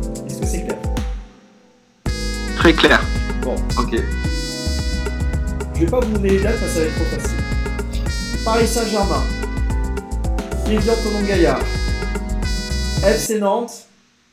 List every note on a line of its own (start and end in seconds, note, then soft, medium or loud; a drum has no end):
0.00 0.96 C3 medium
0.00 0.96 G3 medium
0.00 0.94 A3 medium
0.00 0.96 A3 medium
0.00 0.94 E4 medium
0.00 0.94 G4 medium
0.00 0.41 B4 medium
0.00 0.42 C5 medium
0.00 shaker medium
0.15 shaker medium
0.29 high conga soft
0.29 shaker medium
0.42 0.69 A4 medium
0.42 0.69 F#5 medium
0.42 kick medium
0.42 shaker medium
0.57 high conga medium
0.57 shaker medium
0.70 0.84 C5 medium
0.70 0.83 A5 medium
0.70 cross-stick loud
0.70 shaker medium
0.84 1.10 B4 medium
0.84 1.10 G5 medium
0.84 kick medium
0.84 shaker medium
0.97 kick loud
0.97 snare medium
2.05 2.84 G#1 loud
2.05 4.20 G#3 medium
2.05 4.22 G#3 medium
2.05 4.22 B3 medium
2.05 4.20 D#4 medium
2.05 4.22 D#4 medium
2.05 4.22 F#4 medium
2.05 4.21 F#4 medium
2.05 2.50 G#4 loud
2.05 4.21 A#4 medium
2.05 4.21 B4 medium
2.05 4.22 A#5 medium
2.05 kick loud
2.05 low conga medium
2.05 shaker medium
2.21 shaker medium
2.34 shaker medium
2.48 2.90 F#4 loud
2.48 high conga medium
2.48 shaker soft
2.61 kick loud
2.61 shaker medium
2.75 high conga medium
2.75 shaker medium
2.88 3.13 G#1 loud
2.88 3.43 G#4 loud
2.88 cross-stick loud
2.88 shaker medium
3.02 kick loud
3.02 shaker medium
3.15 3.53 G#1 loud
3.15 kick loud
3.15 low conga medium
3.15 shaker medium
3.29 cross-stick medium
3.29 high conga medium
3.29 shaker medium
3.43 cross-stick loud
3.43 high conga medium
3.43 shaker medium
3.57 3.94 F#1 medium
3.57 shaker medium
3.70 3.83 B4 loud
3.70 kick loud
3.70 low conga medium
3.70 shaker medium
3.84 high conga medium
3.84 shaker medium
3.97 4.22 B1 loud
3.97 5.57 B4 loud
3.97 low conga medium
3.97 shaker medium
4.11 high conga medium
4.11 shaker medium
4.24 6.38 C#3 medium
4.24 6.40 C#3 medium
4.24 6.40 E3 medium
4.24 8.30 G#3 medium
4.24 6.40 B3 medium
4.24 6.38 C#4 medium
4.24 6.39 D#4 medium
4.24 6.39 E4 medium
4.24 6.39 B4 medium
4.24 6.40 D#5 medium
4.24 kick loud
4.24 low conga medium
4.24 shaker medium
4.39 shaker medium
4.52 shaker medium
4.66 4.91 C#2 loud
4.66 high conga medium
4.66 shaker medium
4.79 kick loud
4.79 shaker medium
4.93 5.18 B1 loud
4.93 high conga medium
4.93 shaker medium
5.06 cross-stick loud
5.06 shaker medium
5.20 5.32 C#2 medium
5.20 kick loud
5.20 shaker medium
5.33 5.71 C#2 loud
5.33 kick loud
5.33 low conga medium
5.33 shaker medium
5.47 high conga medium
5.47 shaker medium
5.61 cross-stick loud
5.61 high conga medium
5.61 shaker medium
5.75 5.87 C#2 medium
5.75 shaker medium
5.88 6.13 B1 loud
5.88 kick loud
5.88 low conga medium
5.88 shaker medium
6.02 cross-stick loud
6.02 snare medium
6.02 high conga medium
6.02 shaker medium
6.15 6.28 B1 loud
6.15 cross-stick medium
6.15 low conga medium
6.15 shaker medium
6.29 6.42 C#2 medium
6.29 snare medium
6.29 high conga medium
6.29 shaker medium
6.37 6.46 A#4 medium
6.42 7.20 A#1 loud
6.42 8.29 A#2 medium
6.42 8.29 A#3 medium
6.42 8.32 A#3 medium
6.42 8.32 C#4 medium
6.42 8.30 C#4 medium
6.42 8.30 G#4 medium
6.42 6.87 G#4 loud
6.42 8.30 C5 medium
6.42 kick loud
6.42 low conga medium
6.42 shaker medium
6.57 shaker medium
6.70 shaker medium
6.84 7.18 F#4 loud
6.84 high conga medium
6.84 shaker soft
6.97 kick loud
6.97 shaker medium
7.11 high conga medium
7.11 shaker medium
7.18 7.27 A#4 medium
7.24 7.49 A#1 loud
7.24 7.79 G#4 loud
7.24 cross-stick loud
7.24 shaker medium
7.39 kick loud
7.39 shaker medium
7.52 7.90 A#1 loud
7.52 kick loud
7.52 low conga medium
7.52 shaker medium
7.66 cross-stick medium
7.66 high conga medium
7.66 shaker medium
7.79 cross-stick loud
7.79 high conga medium
7.79 shaker medium
7.93 8.30 G#1 medium
7.93 shaker medium
8.06 8.36 A#4 loud
8.06 kick loud
8.06 low conga medium
8.06 shaker medium
8.20 high conga medium
8.20 shaker medium
8.33 8.59 A1 loud
8.33 10.47 A3 medium
8.33 10.77 A3 medium
8.33 10.77 C4 medium
8.33 10.21 C4 medium
8.33 10.21 E4 medium
8.33 10.77 G4 medium
8.33 10.21 G4 medium
8.33 9.97 B4 loud
8.33 10.21 B4 medium
8.33 low conga medium
8.33 shaker medium
8.48 high conga medium
8.48 shaker medium
8.60 kick loud
8.60 low conga medium
8.60 shaker medium
8.75 shaker medium
8.88 shaker medium
9.02 9.27 A1 loud
9.02 high conga soft
9.02 shaker medium
9.15 kick medium
9.15 shaker medium
9.29 9.55 G#1 loud
9.29 high conga medium
9.29 shaker medium
9.43 9.68 B5 medium
9.43 cross-stick loud
9.43 shaker medium
9.57 9.69 A1 loud
9.57 kick loud
9.57 shaker medium
9.70 9.83 A1 loud
9.70 9.95 A5 medium
9.70 kick loud
9.70 low conga medium
9.70 shaker medium
9.84 9.96 B1 medium
9.84 high conga medium
9.84 shaker medium
9.97 10.23 G5 medium
9.97 cross-stick loud
9.97 high conga medium
9.97 shaker medium
10.11 10.23 A1 medium
10.11 shaker medium
10.24 10.37 A1 loud
10.24 10.38 E4 medium
10.24 10.38 C5 medium
10.24 10.50 F#5 medium
10.24 kick loud
10.24 shaker medium
10.38 10.52 G4 medium
10.38 10.51 E5 medium
10.38 cross-stick loud
10.38 snare medium
10.38 high conga medium
10.38 shaker medium
10.52 10.65 B1 loud
10.52 10.66 F#4 medium
10.52 10.65 D5 medium
10.52 10.77 E5 medium
10.52 cross-stick medium
10.52 open hi-hat medium
10.52 low conga medium
10.52 shaker medium
10.66 10.78 A1 medium
10.66 10.92 E4 medium
10.66 10.92 C5 medium
10.66 snare medium
10.66 high conga medium
10.66 shaker medium
10.78 11.57 G#1 loud
10.78 12.93 G#3 medium
10.78 13.26 G#3 medium
10.78 12.95 B3 medium
10.78 12.93 D#4 medium
10.78 12.93 F#4 medium
10.78 12.95 F#4 medium
10.78 11.23 G#4 loud
10.78 12.93 A#4 medium
10.78 12.94 B4 medium
10.78 13.26 D#5 medium
10.78 12.95 A#5 medium
10.78 kick loud
10.78 low conga medium
10.78 shaker medium
10.93 shaker medium
11.06 shaker medium
11.20 11.54 F#4 loud
11.20 high conga soft
11.20 shaker soft
11.33 kick loud
11.33 shaker medium
11.48 high conga medium
11.48 shaker medium
11.55 11.63 B4 medium
11.61 11.86 G#1 loud
11.61 12.16 G#4 loud
11.61 cross-stick loud
11.61 shaker medium
11.75 kick loud
11.75 shaker medium
11.88 12.26 G#1 loud
11.88 kick loud
11.88 low conga medium
11.88 shaker medium
12.02 cross-stick medium
12.02 high conga medium
12.02 shaker medium
12.15 cross-stick loud
12.15 high conga medium
12.15 shaker loud
12.29 12.67 F#1 medium
12.29 shaker medium
12.43 12.69 B4 loud
12.43 kick loud
12.43 low conga medium
12.43 shaker medium
12.57 high conga medium
12.57 shaker medium
12.70 12.95 B1 loud
12.70 13.26 B4 loud
12.70 low conga medium
12.70 shaker medium
12.84 high conga medium
12.84 shaker medium
12.96 13.26 C#3 medium
12.96 13.26 E3 medium
12.96 13.26 B3 medium
12.96 13.26 C#4 medium
12.96 13.26 D#4 medium
12.96 13.26 E4 medium
12.96 13.26 B4 medium
12.96 kick loud
12.96 low conga medium
12.96 shaker medium
13.12 shaker medium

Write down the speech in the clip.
Est-ce que c'est clair? Très clair. Bon, Ok. je vais pas vous donner les dates parce que ça va être trop facile. Paris Saint-Germain, Evian Tonon Gaillard, FC Nantes,